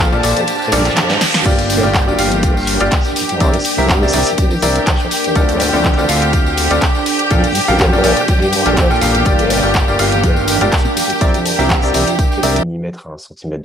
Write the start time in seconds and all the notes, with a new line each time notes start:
Already playing: D4 G4 C5 F5 A5
0.00 tambourine
0.12 A#1 A#2 A#3 F4 A4 D5, tambourine
0.23 A#1 A#2 A#3 F4 A4 D5, open hi-hat, tambourine
0.31 A#4
0.37 closed hi-hat, tambourine
0.47 closed hi-hat, tambourine, reverse cymbal
0.62 tambourine
0.72 A#1 A#2 A#3 F4 A4 D5, open hi-hat, tambourine
0.85 clap, closed hi-hat, tambourine
0.97 snare, clap, closed hi-hat, tambourine
1.10 snare, tambourine
1.21 snare, open hi-hat, tambourine
1.34 snare, closed hi-hat, tambourine
1.45 G1 G2 A#3 F4 G4 D5 G5, kick, closed hi-hat, crash, tambourine
1.59 closed hi-hat, tambourine
1.68 G4, open hi-hat, tambourine
1.83 G1 G2 A#3 F4 G4 D5, tambourine
1.94 kick, clap, tambourine
2.07 G1 G2 A#3 F4 G4 D5, tambourine
2.18 G1 G2 A#3 F4 G4 F5, open hi-hat, tambourine
2.32 closed hi-hat, tambourine
2.43 kick, closed hi-hat, tambourine
2.57 tambourine
2.67 open hi-hat, tambourine
2.80 G1 G2 A#3 F4 G4 D5, closed hi-hat, tambourine
2.92 kick, clap, closed hi-hat, tambourine
3.05 tambourine
3.16 open hi-hat, tambourine
3.29 closed hi-hat, tambourine
3.40 C2 C3 C4 E4 A#4 D5, kick, closed hi-hat, tambourine
3.53 closed hi-hat, tambourine
3.65 open hi-hat, tambourine
3.78 C2 C3 C4 E4 A#4 E5, tambourine
3.89 kick, clap, tambourine
4.02 C2 C3 C4 E4 A#4 D5, tambourine
4.13 C2 C3 C4 E4 A#4 D5, open hi-hat, tambourine
4.17 C5
4.27 closed hi-hat, tambourine
4.38 kick, closed hi-hat, tambourine
4.51 tambourine
4.62 C2 C3 C4 E4 A#4 D5, open hi-hat, tambourine
4.75 closed hi-hat, tambourine
4.87 kick, clap, closed hi-hat, tambourine
5.00 tambourine
5.11 open hi-hat, tambourine
5.22 A4, closed hi-hat, tambourine
5.36 D2 D3 C4 F4 A4 D5, kick, closed hi-hat, tambourine
5.49 closed hi-hat, tambourine
5.60 open hi-hat, tambourine
5.73 D2 D3 C4 F4 A4 D5, tambourine
5.84 kick, clap, tambourine
5.96 D2 D3 C4 F4 A4 D5 F5, tambourine
6.09 D2 D3 C4 F4 A4 F5, open hi-hat, tambourine
6.22 closed hi-hat, tambourine
6.33 kick, closed hi-hat, tambourine
6.46 tambourine
6.58 open hi-hat, tambourine
6.71 D2 D3 C4 F4 A4 D5, closed hi-hat, tambourine
6.81 kick, clap, closed hi-hat, tambourine
6.95 tambourine
7.06 open hi-hat, tambourine
7.19 closed hi-hat, tambourine
7.31 A#1 A#2 A#3 F4 A4 D5, kick, closed hi-hat, tambourine
7.44 closed hi-hat, tambourine
7.55 A#4, open hi-hat, tambourine
7.68 A#1 A#2 A#3 F4 A4 F5, tambourine
7.79 kick, clap, tambourine
7.93 A#1 A#2 A#3 F4 A4 D5, tambourine
8.04 A#1 A#2 A#3 F4 A4 D5, open hi-hat, tambourine
8.17 closed hi-hat, tambourine
8.28 kick, closed hi-hat, tambourine
8.42 tambourine
8.53 open hi-hat, tambourine
8.66 A#1 A#2 A#3 F4 A4 D5, clap, closed hi-hat, tambourine
8.77 kick, clap, closed hi-hat, tambourine
8.90 A#1 A#2 A#3 F4 A4 G5, tambourine
9.01 A#1 G2 A#3 F4 A4 F5, open hi-hat, tambourine
9.15 closed hi-hat, tambourine
9.25 G1 G2 A#3 F4 G4 D5, kick, closed hi-hat, tambourine
9.39 closed hi-hat, tambourine
9.49 G4, open hi-hat, tambourine
9.63 G1 G2 A#3 F4 G4 D5, tambourine
9.74 kick, clap, tambourine
9.88 G1 G2 A#3 F4 G4 D5, tambourine
9.99 G1 G2 A#3 F4 G4 F5, open hi-hat, tambourine
10.12 closed hi-hat, tambourine
10.24 kick, closed hi-hat, tambourine
10.36 tambourine
10.48 open hi-hat, tambourine
10.61 G1 G2 A#3 F4 G4 D5, closed hi-hat, tambourine
10.72 kick, clap, closed hi-hat, tambourine
10.85 tambourine
10.97 open hi-hat, tambourine
11.10 closed hi-hat, tambourine
11.21 C2 C3 C4 E4 A#4 D5, kick, closed hi-hat, tambourine
11.34 closed hi-hat, tambourine
11.46 open hi-hat, tambourine
11.59 C2 C3 C4 E4 A#4 E5, tambourine
11.70 kick, clap, tambourine
11.83 C2 C3 C4 E4 A#4 D5, tambourine
11.94 C2 C3 C4 E4 A#4 D5, open hi-hat, tambourine
11.98 C5
12.07 closed hi-hat, tambourine
12.19 kick, closed hi-hat, tambourine
12.32 tambourine
12.43 C2 C3 C4 E4 A#4 D5, open hi-hat, tambourine
12.56 closed hi-hat, tambourine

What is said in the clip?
Et donc, il faut être très vigilant à ces quelques localisations spécifiquement à risque qui vont nécessiter des explorations supplémentaires et des traitements. Il existe également l'hémangiomatose miliaire, où il y a de multiples petits hémangiomes disséminés de quelques millimètres à un centimètre